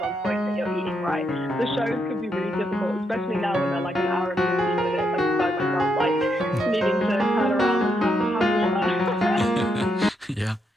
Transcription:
0.00 0.22 F#3 medium
0.00 0.24 F#5 medium
0.25 0.51 G#3 medium
0.25 3.11 D#5 medium
0.65 0.86 F#3 medium
0.87 1.07 F3 soft
1.08 1.28 D#3 medium
1.28 1.49 C#3 soft
1.50 1.70 C3 medium
1.70 1.90 C#3 soft
1.91 2.16 D#3 medium
2.32 2.52 F3 medium
2.53 2.73 F#3 medium
2.72 2.98 G#3 medium
3.14 3.34 F#3 soft
3.34 3.55 F3 soft
3.54 3.80 C#3 medium
3.54 3.80 C#5 medium
3.95 4.21 F#3 medium
3.95 4.21 F4 medium
4.37 5.16 F3 medium
4.37 4.57 F#4 medium
4.59 4.78 G#4 medium
4.78 4.98 A#4 medium
4.98 5.18 G#4 medium
5.18 5.44 D#3 medium
5.18 5.38 F#4 medium
5.40 5.59 F4 medium
5.59 5.84 C#3 medium
5.59 5.79 F#4 medium
5.80 5.99 G#4 medium
6.00 6.25 D#3 medium
6.00 6.20 A#4 medium
6.21 6.40 C5 medium
6.40 6.65 F3 medium
6.40 6.60 C#5 medium
6.60 6.80 D#5 medium
6.81 7.00 F#3 medium
6.81 7.06 C5 medium
7.01 7.20 G#3 medium
7.20 7.40 A#3 medium
7.20 7.45 G#4 medium
7.40 7.60 C4 medium
7.59 7.80 A#3 medium
7.59 7.85 F#4 medium
7.81 8.00 G#3 medium
8.01 8.21 F#3 medium
8.01 8.26 D#4 medium
8.20 8.40 A#3 medium
8.41 8.60 G#3 medium
8.41 8.66 F4 medium
8.63 8.81 F#3 medium
8.82 9.01 F3 medium
8.82 9.07 F#4 medium
9.00 9.20 F#3 medium
9.21 9.41 G#3 medium
9.21 9.99 F4 medium
9.41 9.61 A#3 medium
9.61 9.81 G#3 medium
9.81 10.01 F#3 medium
10.02 10.09 G#3 medium
10.02 10.09 D#4 medium

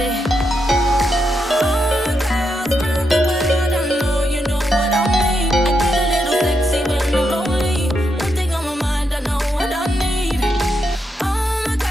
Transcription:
0.00 0.69 C#4 medium
0.00 0.30 F5 medium
0.31 0.52 F#5 loud
0.51 0.72 A#5 medium
0.69 2.28 F4 medium
0.69 1.90 C#5 medium
0.69 1.10 G#5 loud
1.12 1.51 F5 medium
1.51 1.91 D#5 loud
1.91 2.69 C#5 medium
2.30 3.10 A#3 medium
2.71 3.10 C#5 medium
3.11 4.68 F4 medium
3.11 3.48 C#5 medium
3.11 3.51 D#5 loud
3.50 3.89 C#5 loud
3.91 4.69 C#5 loud
4.72 5.50 G#3 medium
4.72 4.93 F5 loud
4.93 5.13 G#5 loud
5.14 5.52 F#5 loud
5.53 6.29 F4 medium
5.53 6.29 C5 medium
5.53 5.91 G#5 loud
5.93 6.12 F5 loud
6.13 6.33 F5 medium
6.32 7.11 F#4 medium
6.32 7.10 A#4 soft
6.32 6.71 D#5 medium
6.73 7.12 C#5 medium
7.13 7.93 G#3 medium
7.13 8.73 C5 medium
7.95 9.56 D#4 soft
7.95 9.56 G#4 medium
9.60 10.38 C#4 medium
9.60 9.99 F5 medium
10.01 10.39 F#5 medium
10.42 10.95 F4 soft
10.42 10.95 G#4 soft
10.42 10.80 G#5 medium
10.83 10.95 F5 medium

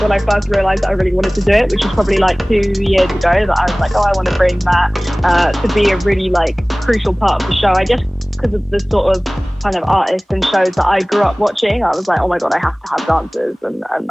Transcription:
0.00 0.40 A1 medium
0.19 cross-stick medium
0.19 shaker medium
0.30 closed hi-hat medium
0.42 2.26 F#1 medium
0.42 closed hi-hat medium
0.54 kick loud
0.54 cross-stick medium
0.54 struck metal loud
0.77 cross-stick medium
0.77 closed hi-hat medium
0.83 closed hi-hat medium
1.00 kick loud
1.24 closed hi-hat soft
1.24 struck metal loud
1.24 shaker soft
1.26 closed hi-hat soft
1.26 shaker soft
1.29 shaker soft
1.32 closed hi-hat medium
1.32 shaker soft
1.35 shaker soft
1.38 closed hi-hat soft
1.38 shaker medium
1.41 shaker medium
1.44 kick loud
1.44 shaker medium
1.70 closed hi-hat soft
1.70 shaker medium
1.76 cross-stick soft
1.82 snare loud
1.82 closed hi-hat medium
1.93 kick loud
1.93 shaker soft
1.97 shaker soft
2.01 shaker medium
2.05 shaker medium
2.09 shaker medium
2.13 cross-stick medium
2.13 closed hi-hat medium
2.13 shaker medium
2.28 4.12 F1 medium
2.28 closed hi-hat medium
2.40 kick loud
2.40 cross-stick medium
2.40 struck metal loud
2.63 closed hi-hat medium
2.75 closed hi-hat medium
2.86 kick loud
2.98 cross-stick medium
2.98 snare loud
3.10 struck metal loud
3.10 shaker medium
3.21 closed hi-hat medium
3.33 kick loud
3.44 cross-stick soft
3.56 closed hi-hat medium
3.68 snare loud
3.68 closed hi-hat medium
3.79 kick loud
3.79 shaker soft
3.82 shaker soft
3.85 shaker soft
3.88 cross-stick medium
3.88 shaker medium
3.91 shaker medium
3.94 shaker medium
3.97 shaker medium
4.00 closed hi-hat medium
4.00 shaker medium
4.14 5.98 G#1 medium
4.14 closed hi-hat medium
4.26 cross-stick medium
4.26 closed hi-hat soft
4.26 struck metal soft
4.28 struck metal medium
4.30 kick loud
4.30 struck metal medium
4.33 struck metal medium
4.35 struck metal medium
4.49 closed hi-hat medium
4.61 closed hi-hat medium
4.72 kick loud
4.72 closed hi-hat soft
4.96 closed hi-hat soft
4.96 struck metal loud
4.98 closed hi-hat soft
5.01 closed hi-hat soft
5.04 snare medium
5.04 closed hi-hat soft
5.07 closed hi-hat medium
5.13 closed hi-hat soft
5.19 kick loud
5.19 snare soft
5.28 snare soft
5.28 shaker medium
5.34 snare medium
5.38 snare medium
5.40 snare medium
5.40 closed hi-hat medium
5.54 snare medium
5.54 closed hi-hat medium
5.65 snare loud
5.65 shaker soft
5.71 shaker soft
5.77 shaker medium
5.85 snare loud
5.85 closed hi-hat medium
6.00 7.84 A1 medium
6.00 closed hi-hat medium
6.12 kick loud
6.35 closed hi-hat medium
6.47 closed hi-hat medium
6.58 kick loud
6.70 snare loud
6.82 closed hi-hat medium
6.93 closed hi-hat medium
7.05 kick loud
7.05 closed hi-hat soft
7.28 closed hi-hat soft
7.40 snare loud
7.40 closed hi-hat medium
7.51 kick loud
7.75 closed hi-hat medium
7.86 9.70 F#1 medium
7.86 closed hi-hat medium
7.98 kick loud
8.21 closed hi-hat medium
8.33 closed hi-hat medium
8.44 kick loud
8.79 closed hi-hat medium
8.91 kick loud
8.91 closed hi-hat soft
9.14 closed hi-hat soft
9.26 snare loud
9.26 closed hi-hat medium
9.37 kick loud
9.61 closed hi-hat medium
9.72 closed hi-hat medium
9.84 kick medium
9.87 kick medium
9.90 kick medium
9.93 kick loud
10.07 closed hi-hat soft
10.19 closed hi-hat medium
10.30 kick loud
10.42 snare loud
10.54 closed hi-hat medium
10.65 closed hi-hat medium
10.73 kick loud
10.73 closed hi-hat soft
10.77 closed hi-hat soft
10.81 closed hi-hat soft
11.00 closed hi-hat soft
11.12 snare loud
11.12 closed hi-hat medium
11.23 kick loud
11.47 closed hi-hat soft
11.58 closed hi-hat medium
11.70 kick loud
11.93 closed hi-hat soft
11.96 closed hi-hat soft
11.98 closed hi-hat soft
12.00 closed hi-hat soft
12.03 closed hi-hat soft
12.05 closed hi-hat medium
12.17 kick loud
12.40 closed hi-hat soft
12.51 closed hi-hat medium
12.63 kick loud
12.86 closed hi-hat soft
12.98 snare loud
12.98 closed hi-hat medium
13.10 kick loud
13.33 closed hi-hat soft

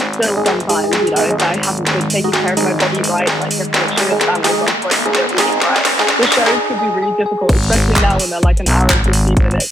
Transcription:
0.00 0.21 G#1 loud
0.00 6.51 D#3 medium
0.00 6.51 G#3 medium
0.00 6.51 G#4 medium
0.00 6.51 D#5 medium
0.00 riser medium
0.13 closed hi-hat medium
0.22 0.44 G#1 loud
0.22 open hi-hat loud
0.37 0.42 G#3 medium
0.37 0.42 D#4 medium
0.37 0.42 G#4 medium
0.37 0.53 G#4 medium
0.37 0.42 D#5 medium
0.46 0.68 F#1 medium
0.46 snare soft
0.46 closed hi-hat medium
0.60 closed hi-hat medium
0.69 1.14 G#3 medium
0.69 1.14 D#4 medium
0.69 1.14 G#4 medium
0.69 0.81 G#4 medium
0.69 1.14 D#5 medium
0.69 open hi-hat loud
0.84 1.31 G#4 medium
0.93 snare soft
0.93 closed hi-hat medium
1.07 closed hi-hat medium
1.16 1.38 B1 medium
1.16 1.24 G#3 medium
1.16 1.24 D#4 medium
1.16 1.24 G#4 medium
1.16 1.24 F#5 loud
1.16 open hi-hat loud
1.31 1.35 G#3 medium
1.31 1.35 D#4 medium
1.31 1.35 G#4 medium
1.31 1.35 D#5 loud
1.31 closed hi-hat soft
1.40 1.52 G#1 medium
1.40 snare medium
1.40 closed hi-hat medium
1.54 1.85 G#1 medium
1.54 closed hi-hat soft
1.63 open hi-hat loud
1.77 closed hi-hat soft
1.87 2.09 G#1 loud
1.87 snare medium
1.87 closed hi-hat medium
2.01 closed hi-hat soft
2.10 open hi-hat loud
2.24 2.29 G#3 medium
2.24 2.29 D#4 medium
2.24 2.30 F#4 medium
2.24 2.29 G#4 medium
2.24 2.29 D#5 medium
2.33 2.43 F#4 medium
2.33 snare medium
2.33 closed hi-hat medium
2.48 closed hi-hat medium
2.57 2.92 G#1 loud
2.57 2.69 G#3 medium
2.57 2.66 D#4 medium
2.57 2.69 D#4 medium
2.57 2.69 G#4 medium
2.57 2.69 D#5 loud
2.57 open hi-hat loud
2.71 2.77 D#4 medium
2.80 snare medium
2.80 closed hi-hat medium
2.95 3.16 F#1 loud
2.95 closed hi-hat medium
3.04 open hi-hat loud
3.18 3.49 G#1 loud
3.18 closed hi-hat soft
3.27 snare medium
3.27 closed hi-hat medium
3.42 closed hi-hat medium
3.51 open hi-hat loud
3.65 closed hi-hat soft
3.74 3.96 G#1 loud
3.74 snare medium
3.74 closed hi-hat medium
3.88 closed hi-hat medium
3.97 4.19 G#1 loud
3.97 snare medium
3.97 open hi-hat loud
4.12 4.17 G#3 medium
4.12 4.17 D#4 medium
4.12 4.28 G#4 medium
4.12 4.17 G#4 medium
4.12 4.17 D#5 medium
4.21 snare medium
4.21 closed hi-hat medium
4.35 closed hi-hat medium
4.44 4.66 G#3 medium
4.44 4.66 D#4 medium
4.44 4.56 G#4 medium
4.44 4.66 G#4 medium
4.44 4.66 D#5 medium
4.44 snare medium
4.44 open hi-hat loud
4.68 snare medium
4.68 closed hi-hat medium
4.82 closed hi-hat medium
4.91 5.13 B1 medium
4.91 snare medium
4.91 open hi-hat loud
5.06 5.10 G#3 medium
5.06 5.10 D#4 medium
5.06 5.22 G#4 medium
5.06 5.10 G#4 medium
5.06 5.10 D#5 medium
5.06 closed hi-hat soft
5.15 5.27 G#1 medium
5.15 snare medium
5.15 closed hi-hat medium
5.29 5.60 G#1 loud
5.29 closed hi-hat medium
5.38 5.60 G#3 medium
5.38 5.60 D#4 medium
5.38 5.50 G#4 medium
5.38 5.60 G#4 medium
5.38 5.60 D#5 medium
5.38 snare loud
5.38 open hi-hat loud
5.52 closed hi-hat soft
5.62 5.84 G#1 loud
5.62 snare medium
5.62 closed hi-hat medium
5.76 snare medium
5.76 closed hi-hat medium
5.85 6.07 F#1 loud
5.85 snare medium
5.85 open hi-hat loud
5.99 6.04 G#3 medium
5.99 6.04 D#4 medium
5.99 6.04 G#4 medium
5.99 6.07 G#4 medium
5.99 6.04 D#5 medium
5.99 snare medium
6.08 6.30 G#1 medium
6.08 snare medium
6.08 closed hi-hat medium
6.23 snare medium
6.23 closed hi-hat medium
6.32 6.54 G#1 loud
6.32 snare loud
6.32 open hi-hat loud
6.46 6.51 G#3 medium
6.46 6.51 D#4 medium
6.46 6.51 G#4 medium
6.46 6.54 G#4 medium
6.46 6.51 D#5 medium
6.46 snare medium
6.55 6.74 G#4 medium
6.79 6.98 G#4 loud
7.02 7.21 G#4 medium
7.26 7.45 G#4 medium
7.49 7.71 G#1 loud
7.49 kick loud
7.49 closed hi-hat medium
7.49 crash loud
7.63 closed hi-hat medium
7.73 7.95 G#1 loud
7.73 open hi-hat loud
7.96 kick loud
7.96 clap loud
7.96 closed hi-hat medium
8.10 closed hi-hat medium
8.19 open hi-hat loud
8.43 kick loud
8.43 closed hi-hat medium
8.57 closed hi-hat medium
8.66 8.88 B1 medium
8.66 open hi-hat loud
8.81 closed hi-hat soft
8.90 kick loud
8.90 clap loud
8.90 closed hi-hat medium
9.04 9.35 G#1 loud
9.04 closed hi-hat medium
9.13 open hi-hat loud
9.28 closed hi-hat soft
9.37 kick loud
9.37 closed hi-hat medium
9.51 closed hi-hat medium
9.60 open hi-hat loud

